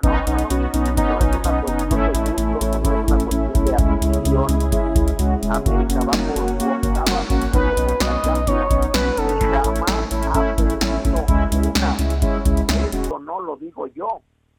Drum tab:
HH |x-xxx-xxx-xxx-xx|x-xxx-xxx-xxx-xx|x-xxx-xxx-xxx-xx|x-xxx-xxx-xxx-xx|
SD |----------------|----------------|----------------|----o-------o---|
BD |o-------o-o-----|o-------o-o---o-|o-------o-o-----|o---------o---o-|

HH |x-xxx-xxx-xxx-xx|x-xxx-xxx-xxx-xx|x-xxx-xxx-xxx-xx|
SD |----o-------o---|----o-------o---|----o-------o---|
BD |o-------o-o-----|o-------o-o---o-|o-------o-o-----|